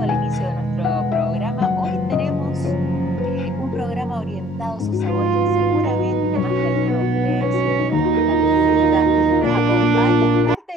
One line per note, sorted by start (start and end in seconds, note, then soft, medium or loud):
0.00 1.62 E1 medium
0.00 0.12 E2 medium
0.00 0.12 B2 soft
0.00 1.57 D#3 soft
0.00 1.61 D#3 medium
0.00 1.57 G#3 medium
0.00 1.63 G#3 medium
0.00 1.57 G#4 soft
0.00 1.57 B4 medium
0.00 0.11 E5 medium
0.00 0.12 F#5 medium
0.09 0.81 G#5 loud
0.84 1.08 F#5 medium
1.11 1.58 E5 medium
1.60 4.79 F#1 medium
1.60 3.14 F#2 medium
1.60 4.79 F3 medium
1.60 4.59 F3 medium
1.60 4.80 C#4 medium
1.60 2.09 F#5 medium
1.60 4.79 A#5 medium
2.12 2.97 C#3 medium
2.12 2.61 D#5 medium
2.65 4.75 C#4 soft
2.65 4.76 F4 soft
2.65 3.15 C#5 medium
3.18 3.68 B4 medium
3.73 4.49 A#4 soft
4.79 6.39 G#1 medium
4.79 6.33 G#2 medium
4.79 9.41 F#3 medium
4.79 7.89 D#4 medium
4.79 7.89 B4 medium
4.93 5.14 F#4 medium
5.06 5.86 F4 medium
5.06 5.28 B4 soft
5.20 5.41 D#4 soft
5.34 5.54 B4 soft
5.46 5.67 F#4 medium
5.60 5.80 B4 soft
5.72 5.93 D#4 soft
5.84 6.38 D#4 medium
5.84 6.06 B4 soft
5.98 6.19 F#4 medium
6.10 6.31 B4 soft
6.23 6.37 D#4 soft
6.36 7.89 B1 medium
6.36 7.94 B1 medium
6.36 6.90 C#4 medium
6.50 6.71 F#4 medium
6.62 6.83 B4 medium
6.75 6.96 D#4 medium
6.88 7.42 B3 medium
6.88 7.10 B4 medium
7.01 7.22 F#4 medium
7.14 7.36 B4 medium
7.28 7.49 D#4 medium
7.40 7.92 C#4 loud
7.40 7.61 B4 medium
7.53 7.74 F#4 medium
7.66 7.87 B4 medium
7.78 7.92 D#4 medium
7.90 9.41 D#2 medium
7.90 9.47 D#2 medium
7.90 9.43 D#4 loud
7.90 10.55 F4 medium
7.90 10.55 A#4 medium
8.04 8.25 F#4 medium
8.17 8.38 A#4 medium
8.30 8.51 F4 medium
8.42 8.63 A#4 medium
8.56 8.76 F#4 medium
8.68 8.89 A#4 medium
8.79 9.01 F4 medium
8.92 9.14 A#4 medium
9.05 9.27 F#4 medium
9.18 9.39 A#4 medium
9.30 9.44 F4 medium
9.43 10.55 A#1 medium
9.43 10.55 A#2 medium
9.43 10.55 F3 medium
9.43 10.46 D4 loud
9.57 9.78 A#4 medium
9.70 9.92 F4 medium
9.82 10.04 A#3 medium
9.94 10.16 A#4 medium
10.07 10.29 F4 medium
10.21 10.42 A#4 medium
10.34 10.55 F4 medium
10.48 10.55 D4 loud
10.48 10.55 A#4 medium